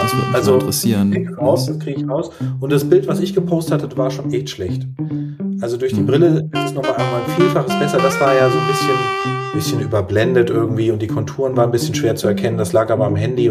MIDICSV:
0, 0, Header, 1, 4, 480
1, 0, Start_track
1, 0, Key_signature, -3, "minor"
1, 0, Tempo, 570342
1, 1417, Time_signature, 4, 2, 24, 8
1, 11358, End_track
2, 0, Start_track
2, 0, Title_t, "Tenor saxophone"
2, 0, Program_c, 0, 66
2, 0, Note_on_c, 0, 67, 111
2, 671, Note_off_c, 0, 67, 0
2, 5514, Note_on_c, 0, 65, 78
2, 5618, Note_off_c, 0, 65, 0
2, 5755, Note_on_c, 0, 63, 83
2, 5811, Note_off_c, 0, 63, 0
2, 5884, Note_on_c, 0, 60, 83
2, 6100, Note_off_c, 0, 60, 0
2, 6126, Note_on_c, 0, 60, 82
2, 6217, Note_off_c, 0, 60, 0
2, 6226, Note_on_c, 0, 62, 92
2, 6332, Note_off_c, 0, 62, 0
2, 6477, Note_on_c, 0, 65, 90
2, 6690, Note_off_c, 0, 65, 0
2, 6722, Note_on_c, 0, 67, 104
2, 6833, Note_on_c, 0, 70, 102
2, 6846, Note_off_c, 0, 67, 0
2, 6937, Note_off_c, 0, 70, 0
2, 6960, Note_on_c, 0, 67, 115
2, 8354, Note_off_c, 0, 67, 0
2, 11358, End_track
3, 0, Start_track
3, 0, Title_t, "Clean electric guitar"
3, 0, Program_c, 1, 27
3, 105, Note_on_c, 1, 48, 68
3, 287, Note_off_c, 1, 48, 0
3, 352, Note_on_c, 1, 51, 70
3, 431, Note_off_c, 1, 51, 0
3, 461, Note_on_c, 1, 50, 92
3, 639, Note_off_c, 1, 50, 0
3, 702, Note_on_c, 1, 55, 79
3, 880, Note_off_c, 1, 55, 0
3, 944, Note_on_c, 1, 53, 82
3, 1121, Note_off_c, 1, 53, 0
3, 1183, Note_on_c, 1, 50, 76
3, 1281, Note_off_c, 1, 50, 0
3, 1310, Note_on_c, 1, 48, 74
3, 1390, Note_off_c, 1, 48, 0
3, 1411, Note_on_c, 1, 51, 93
3, 1593, Note_off_c, 1, 51, 0
3, 1650, Note_on_c, 1, 50, 78
3, 1832, Note_off_c, 1, 50, 0
3, 2024, Note_on_c, 1, 48, 71
3, 2207, Note_off_c, 1, 48, 0
3, 2261, Note_on_c, 1, 51, 67
3, 2344, Note_off_c, 1, 51, 0
3, 2367, Note_on_c, 1, 50, 80
3, 2551, Note_off_c, 1, 50, 0
3, 2595, Note_on_c, 1, 55, 81
3, 2783, Note_off_c, 1, 55, 0
3, 2846, Note_on_c, 1, 53, 77
3, 3030, Note_off_c, 1, 53, 0
3, 3090, Note_on_c, 1, 50, 73
3, 3193, Note_off_c, 1, 50, 0
3, 3339, Note_on_c, 1, 50, 93
3, 3517, Note_off_c, 1, 50, 0
3, 3571, Note_on_c, 1, 50, 79
3, 3753, Note_off_c, 1, 50, 0
3, 3944, Note_on_c, 1, 48, 69
3, 4126, Note_off_c, 1, 48, 0
3, 4198, Note_on_c, 1, 51, 73
3, 4275, Note_off_c, 1, 51, 0
3, 4298, Note_on_c, 1, 50, 85
3, 4477, Note_off_c, 1, 50, 0
3, 4543, Note_on_c, 1, 55, 67
3, 4720, Note_off_c, 1, 55, 0
3, 5032, Note_on_c, 1, 50, 71
3, 5127, Note_off_c, 1, 50, 0
3, 5156, Note_on_c, 1, 48, 68
3, 5233, Note_off_c, 1, 48, 0
3, 5261, Note_on_c, 1, 51, 96
3, 5439, Note_off_c, 1, 51, 0
3, 5500, Note_on_c, 1, 50, 77
3, 5678, Note_off_c, 1, 50, 0
3, 5868, Note_on_c, 1, 48, 67
3, 6048, Note_off_c, 1, 48, 0
3, 6116, Note_on_c, 1, 51, 69
3, 6193, Note_off_c, 1, 51, 0
3, 6214, Note_on_c, 1, 50, 81
3, 6394, Note_off_c, 1, 50, 0
3, 6459, Note_on_c, 1, 55, 73
3, 6637, Note_off_c, 1, 55, 0
3, 6695, Note_on_c, 1, 53, 80
3, 6875, Note_off_c, 1, 53, 0
3, 6937, Note_on_c, 1, 50, 71
3, 7037, Note_off_c, 1, 50, 0
3, 7071, Note_on_c, 1, 48, 68
3, 7150, Note_off_c, 1, 48, 0
3, 7177, Note_on_c, 1, 51, 96
3, 7356, Note_off_c, 1, 51, 0
3, 7412, Note_on_c, 1, 50, 73
3, 7593, Note_off_c, 1, 50, 0
3, 7783, Note_on_c, 1, 48, 73
3, 7965, Note_off_c, 1, 48, 0
3, 8025, Note_on_c, 1, 51, 73
3, 8106, Note_off_c, 1, 51, 0
3, 8128, Note_on_c, 1, 50, 86
3, 8310, Note_off_c, 1, 50, 0
3, 8614, Note_on_c, 1, 53, 80
3, 8794, Note_off_c, 1, 53, 0
3, 8861, Note_on_c, 1, 50, 69
3, 8959, Note_off_c, 1, 50, 0
3, 8990, Note_on_c, 1, 48, 72
3, 9069, Note_off_c, 1, 48, 0
3, 9337, Note_on_c, 1, 50, 75
3, 9516, Note_off_c, 1, 50, 0
3, 9709, Note_on_c, 1, 48, 73
3, 9889, Note_off_c, 1, 48, 0
3, 9939, Note_on_c, 1, 51, 81
3, 10022, Note_off_c, 1, 51, 0
3, 10046, Note_on_c, 1, 50, 87
3, 10229, Note_off_c, 1, 50, 0
3, 10294, Note_on_c, 1, 55, 78
3, 10474, Note_off_c, 1, 55, 0
3, 10536, Note_on_c, 1, 53, 79
3, 10715, Note_off_c, 1, 53, 0
3, 10915, Note_on_c, 1, 48, 75
3, 10992, Note_off_c, 1, 48, 0
3, 11016, Note_on_c, 1, 51, 92
3, 11196, Note_off_c, 1, 51, 0
3, 11257, Note_on_c, 1, 50, 71
3, 11358, Note_off_c, 1, 50, 0
3, 11358, End_track
4, 0, Start_track
4, 0, Title_t, "Muted clean electric guitar strokes"
4, 3232, Note_on_c, 9, 29, 74
4, 3316, Note_off_c, 9, 29, 0
4, 8371, Note_on_c, 9, 29, 75
4, 8455, Note_off_c, 9, 29, 0
4, 9095, Note_on_c, 9, 29, 95
4, 9179, Note_off_c, 9, 29, 0
4, 11358, End_track
0, 0, End_of_file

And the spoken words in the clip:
das würde mich also, interessieren. Krieg raus, das kriege ich raus. Und das Bild, was ich gepostet hatte, war schon echt schlecht. Also durch die mhm. Brille ist es nochmal ein Vielfaches besser. Das war ja so ein bisschen, bisschen überblendet irgendwie und die Konturen waren ein bisschen schwer zu erkennen. Das lag aber am Handy